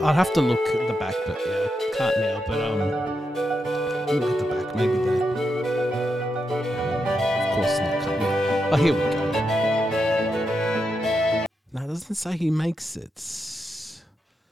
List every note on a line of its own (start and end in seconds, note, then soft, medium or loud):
0.07 0.21 E4 soft
0.07 0.22 B4 soft
0.07 0.22 G5 medium
0.22 0.50 E4 medium
0.22 0.50 A4 medium
0.22 1.05 A4 loud
0.22 0.50 C#5 medium
0.22 0.49 E5 medium
0.22 0.50 A5 medium
0.50 0.65 E4 medium
0.50 0.64 A4 medium
0.50 0.65 E5 medium
0.50 0.64 A5 medium
0.65 0.78 E4 soft
0.65 0.78 A4 medium
0.65 0.79 A5 medium
0.79 1.05 E4 medium
0.79 1.06 A4 medium
0.79 1.05 E5 medium
0.79 1.06 A5 medium
1.06 1.21 E4 medium
1.06 1.21 A4 medium
1.06 1.21 E5 medium
1.06 1.21 A5 medium
1.11 1.36 B4 medium
1.22 1.34 E4 soft
1.22 1.35 A4 soft
1.22 1.35 A5 medium
1.35 1.63 E4 medium
1.35 1.64 A4 medium
1.35 1.77 B4 loud
1.35 1.64 C#5 medium
1.35 1.63 E5 medium
1.35 1.65 A5 medium
1.64 1.79 E4 medium
1.64 1.79 A4 medium
1.64 1.79 E5 medium
1.64 1.78 A5 medium
1.79 1.93 E4 soft
1.79 1.92 A4 medium
1.79 1.94 A4 soft
1.79 1.93 A5 medium
1.94 2.20 E4 medium
1.94 2.21 A4 medium
1.94 2.33 C#5 loud
1.94 2.20 E5 medium
1.94 2.21 A5 medium
2.21 2.36 E4 medium
2.21 2.35 A4 medium
2.21 2.36 E5 medium
2.21 2.35 A5 medium
2.36 2.51 E4 soft
2.36 2.50 A4 soft
2.36 2.50 A5 soft
2.51 3.61 D3 medium
2.51 2.78 A4 medium
2.51 3.06 A4 medium
2.51 2.78 D5 medium
2.51 2.79 F#5 medium
2.79 2.93 A4 medium
2.79 2.93 D5 medium
2.79 2.91 F#5 medium
2.92 3.05 D5 soft
2.92 3.06 F#5 medium
3.06 3.62 D4 soft
3.06 3.62 F#4 soft
3.06 3.34 A4 medium
3.06 3.63 A4 medium
3.06 3.35 D5 medium
3.06 3.36 F#5 medium
3.35 3.50 A4 medium
3.35 3.62 B4 loud
3.35 3.50 D5 medium
3.35 3.49 F#5 medium
3.50 3.64 D5 soft
3.50 3.64 F#5 medium
3.64 4.75 D3 medium
3.64 3.92 A4 medium
3.64 4.04 B4 loud
3.64 3.93 D5 medium
3.64 3.93 F#5 medium
3.93 4.07 A4 medium
3.93 4.07 D5 medium
3.93 4.06 F#5 medium
4.07 4.20 A4 medium
4.07 4.20 D5 soft
4.07 4.21 F#5 medium
4.20 4.77 D4 soft
4.20 4.61 F#4 medium
4.20 4.77 F#4 soft
4.20 4.48 A4 medium
4.20 4.77 A4 medium
4.20 4.48 D5 medium
4.20 4.49 F#5 medium
4.49 4.64 A4 medium
4.49 4.64 D5 medium
4.49 4.62 F#5 medium
4.63 4.77 D5 soft
4.63 4.78 F#5 soft
4.77 5.88 B2 medium
4.77 5.37 F#4 medium
4.77 5.04 B4 medium
4.77 5.05 D5 medium
4.77 5.06 F#5 medium
5.05 5.20 B4 medium
5.05 5.21 D5 medium
5.05 5.19 F#5 medium
5.21 5.34 D5 soft
5.21 5.34 F#5 medium
5.34 5.90 B3 soft
5.34 5.91 D4 soft
5.34 5.91 F#4 medium
5.34 5.65 A4 medium
5.34 5.62 B4 medium
5.34 5.63 D5 medium
5.34 5.64 F#5 medium
5.63 5.78 B4 medium
5.63 5.92 B4 medium
5.63 5.77 D5 medium
5.63 5.76 F#5 medium
5.78 5.90 D5 soft
5.78 5.91 F#5 soft
5.91 7.03 B2 medium
5.91 6.19 B4 medium
5.91 6.24 B4 medium
5.91 6.20 D5 medium
5.91 6.20 F#5 medium
6.20 6.35 B4 medium
6.20 6.35 D5 medium
6.20 6.34 F#5 medium
6.36 6.49 D5 soft
6.36 6.50 F#5 medium
6.48 7.05 B3 soft
6.48 6.65 D4 medium
6.48 7.05 D4 soft
6.48 7.05 F#4 medium
6.48 6.64 A4 medium
6.48 6.76 B4 medium
6.48 6.77 D5 medium
6.48 6.77 F#5 medium
6.63 7.05 F#4 medium
6.63 7.04 B4 medium
6.77 6.92 B4 medium
6.77 6.92 D5 medium
6.77 6.90 F#5 medium
6.91 7.05 D5 soft
6.91 7.06 F#5 medium
7.05 7.62 G2 medium
7.05 7.34 G4 medium
7.05 7.19 G4 medium
7.05 7.34 B4 medium
7.05 7.18 D5 medium
7.05 7.34 D5 medium
7.05 7.33 G5 medium
7.05 7.35 B5 medium
7.18 7.64 B4 medium
7.18 7.63 E5 medium
7.35 7.81 B3 medium
7.35 7.81 D4 soft
7.35 7.81 G4 medium
7.35 7.49 B4 medium
7.35 7.49 D5 medium
7.35 7.49 G5 medium
7.35 7.48 B5 medium
7.49 7.63 B4 soft
7.49 7.63 D5 medium
7.49 7.63 B5 medium
7.62 8.19 D3 medium
7.62 8.05 G4 medium
7.62 7.91 B4 medium
7.62 8.03 D5 medium
7.62 7.92 D5 medium
7.62 7.91 G5 medium
7.62 7.92 B5 medium
7.92 8.38 B3 medium
7.92 8.38 D4 soft
7.92 8.38 G4 medium
7.92 8.06 B4 medium
7.92 8.06 D5 medium
7.92 8.06 G5 medium
7.92 8.05 B5 medium
8.04 8.19 G4 medium
8.04 8.18 B4 medium
8.04 8.20 D5 soft
8.04 8.20 B5 medium
8.08 8.20 B4 soft
8.19 8.76 G2 medium
8.19 8.73 G4 medium
8.19 8.49 G4 medium
8.19 8.73 B4 loud
8.19 8.47 B4 medium
8.19 8.48 D5 medium
8.19 8.47 G5 medium
8.19 8.48 B5 medium
8.48 8.95 B3 medium
8.48 8.95 D4 soft
8.48 8.95 G4 medium
8.48 8.63 B4 medium
8.48 8.62 D5 medium
8.48 8.63 G5 medium
8.48 8.62 B5 medium
8.63 8.76 B4 medium
8.63 8.77 D5 medium
8.63 8.77 B5 medium
8.76 9.32 D3 medium
8.76 8.91 D4 medium
8.76 8.90 A4 medium
8.76 9.04 B4 medium
8.76 9.05 D5 medium
8.76 9.04 G5 medium
8.76 9.06 B5 medium
8.90 9.31 G4 medium
8.90 9.30 B4 medium
9.05 9.28 B3 soft
9.05 9.28 D4 soft
9.05 9.28 G4 medium
9.05 9.19 B4 medium
9.05 9.19 D5 medium
9.05 9.20 G5 medium
9.05 9.18 B5 medium
9.20 9.33 B4 soft
9.20 9.34 D5 medium
9.20 9.34 B5 medium
9.33 9.89 A2 medium
9.33 9.62 E4 medium
9.33 9.40 A4 medium
9.33 9.62 A4 medium
9.33 9.39 C#5 loud
9.33 9.62 C#5 medium
9.33 9.62 E5 medium
9.33 9.62 A5 loud
9.48 9.88 B4 medium
9.48 9.88 E5 loud
9.63 10.08 A3 medium
9.63 10.08 C#4 soft
9.63 9.77 E4 medium
9.63 10.08 E4 medium
9.63 9.77 A4 medium
9.63 9.77 E5 medium
9.63 9.76 A5 medium
9.78 9.90 E4 soft
9.78 9.90 A4 medium
9.78 9.90 A5 medium
9.90 10.46 E2 medium
9.90 10.17 E4 medium
9.90 10.30 A4 medium
9.90 10.17 A4 medium
9.90 10.30 C#5 loud
9.90 10.16 E5 medium
9.90 10.17 A5 medium
10.17 10.64 A3 medium
10.17 10.64 C#4 soft
10.17 10.32 E4 medium
10.17 10.64 E4 medium
10.17 10.32 A4 medium
10.17 10.32 E5 medium
10.17 10.31 A5 medium
10.32 10.46 E4 soft
10.32 10.46 F#4 medium
10.32 10.47 A4 medium
10.32 10.45 B4 medium
10.32 10.47 A5 medium
10.46 11.02 A2 medium
10.46 11.00 E4 medium
10.46 10.73 E4 medium
10.46 10.74 A4 medium
10.46 10.79 B4 loud
10.46 10.76 C#5 medium
10.46 10.73 E5 medium
10.46 10.74 A5 medium
10.74 11.20 A3 medium
10.74 11.20 C#4 medium
10.74 10.89 E4 medium
10.74 11.21 E4 medium
10.74 10.89 A4 medium
10.74 10.89 E5 medium
10.74 10.88 A5 medium
10.89 11.01 E4 soft
10.89 11.02 A4 soft
10.89 11.02 A5 medium
11.02 11.46 E2 medium
11.02 11.31 E4 medium
11.02 11.44 A4 medium
11.02 11.31 A4 medium
11.02 11.30 E5 medium
11.02 11.46 E5 loud
11.02 11.31 A5 medium
11.31 11.46 A3 soft
11.31 11.46 C#4 soft
11.31 11.45 E4 medium
11.31 11.46 E4 medium
11.31 11.44 A4 medium
11.31 11.46 E5 medium
11.31 11.44 A5 medium
11.43 11.46 D5 medium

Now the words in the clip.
I'd have to look at the back, but yeah, I can't now. But um, look at the back. Maybe the. Of course, it's not coming Yeah. up. Oh, here we go. No, it doesn't say he makes it.